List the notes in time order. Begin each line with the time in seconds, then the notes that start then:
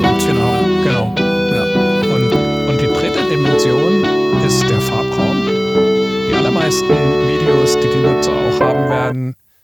0.03 E2 E3 G3 B3 E4 G4 F#5
0.60 G3 B3 E4 F#4
0.90 B4
1.17 G3 B3 E4 G4 B4
1.75 G3 B3 E4 F#4
2.03 A4
2.32 D2 D3 A3 D4 E4 F#4 A4
2.89 A3 D4 E4 F#4
3.17 F#4
3.45 A3 D4 E4 F#4 G#4
3.52 A4
4.03 A3 D4 E4 F#4
4.32 C2 C3 G3 C4 E4 G4
4.61 G4
5.17 G3 C4 E4 G4
5.47 A4
5.75 G3 C4 E4 A4
6.31 G3 C4 E4 F#4 G4
6.60 F#4
6.89 D2 D3 A3 D4 F#4 A4
7.46 A3 D4 F#4 A4
8.03 A3 D4 F#4 A4
8.60 A3 D4 F#4 C5 E5
8.74 F#5
8.90 A5